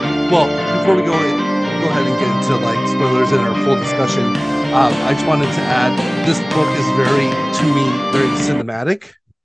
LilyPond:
<<
  \new Staff \with { instrumentName = "Lead electric guitar" } { \time 4/4 \key g \minor \tempo 4 = 111 f''8 f''4 r8 d''8 c''8 bes'8 c''8~ | c''2~ c''8 ees''8 d''4 | c''8 bes'8 a'4 bes'4 g'8 bes'8 | c''4 c''4. d''4 r8 | }
  \new Staff \with { instrumentName = "Clean electric guitar" } { \time 4/4 \key g \minor <d a d' f'>8 <d a d' f'>8 <d a d' f'>8 <d a d' f'>8 <g, d g bes d' g'>8 <g, d g bes d' g'>8 <g, d g bes d' g'>8 <g, d g bes d' g'>8 | <c g c' ees' g'>8 <c g c' ees' g'>8 <c g c' ees' g'>8 <c g c' ees' g'>8 <g, d g bes d' g'>8 <g, d g bes d' g'>8 <g, d g bes d' g'>8 <g, d g bes d' g'>8 | <d a d' f'>8 <d a d' f'>8 <d a d' f'>8 <d a d' f'>8 <g, d g bes d' g'>8 <g, d g bes d' g'>8 <g, d g bes d' g'>8 <g, d g bes d' g'>8 | <c g c' ees' g'>8 <c g c' ees' g'>8 <c g c' ees' g'>8 <c g c' ees' g'>8 <g, d g bes d' g'>8 <g, d g bes d' g'>8 <g, d g bes d' g'>8 <g, d g bes d' g'>8 | }
  \new Staff \with { instrumentName = "Clean electric guitar" } { \clef bass \time 4/4 \key g \minor <d f a d'>8 <d f a d'>8 <d f a d'>8 <d f a d'>8 <g, d g bes d'>8 <g, d g bes d'>8 <g, d g bes d'>8 <g, d g bes d'>8 | <c g c' ees'>8 <c g c' ees'>8 <c g c' ees'>8 <c g c' ees'>8 <g, d g bes d'>8 <g, d g bes d'>8 <g, d g bes d'>8 <g, d g bes d'>8 | <d f a d'>8 <d f a d'>8 <d f a d'>8 <d f a d'>8 <g, d g bes d'>8 <g, d g bes d'>8 <g, d g bes d'>8 <g, d g bes d'>8 | <c g c' ees'>8 <c g c' ees'>8 <c g c' ees'>8 <c g c' ees'>8 <g, d g bes d'>8 <g, d g bes d'>8 <g, d g bes d'>8 <g, d g bes d'>8 | }
  \new Staff \with { instrumentName = "Fingered electric bass" } { \clef bass \time 4/4 \key g \minor d,8 d,8 a,,4 g,,4 bes,,4 | c,8 c,8 c,4 g,,4 c,4 | d,8 d,8 d,4 g,,4 bes,,4 | c,8 c,8 a,,4 g,,4 d,4 | }
  \new DrumStaff \with { instrumentName = "Drums" } \drummode { \time 4/4 r4 r4 r4 r4 | r4 r4 r4 r4 | <hho bd>4 <hho sn>4 <hho bd>8 bd8 <hho sn>8 bd8 | <hho bd>4 <hho sn>8 bd8 <hho bd>4 <hho sn>8 bd8 | }
>>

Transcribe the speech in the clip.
well, before we go go ahead and get into like spoilers in our full discussion, um, I just wanted to add this book is very to me very cinematic.